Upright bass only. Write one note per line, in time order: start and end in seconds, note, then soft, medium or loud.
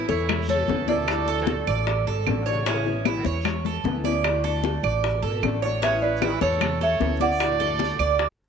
0.09 0.65 E2 loud
0.68 1.61 D2 medium
1.67 2.04 A1 loud
2.07 2.25 G#1 medium
2.27 3.19 A1 medium
3.25 3.80 E2 medium
3.84 4.77 D2 medium
4.83 5.20 A1 medium
5.23 5.41 G#1 medium
5.43 6.35 A1 medium
6.41 6.97 E2 loud
7.01 7.93 D2 medium
7.99 8.29 D2 medium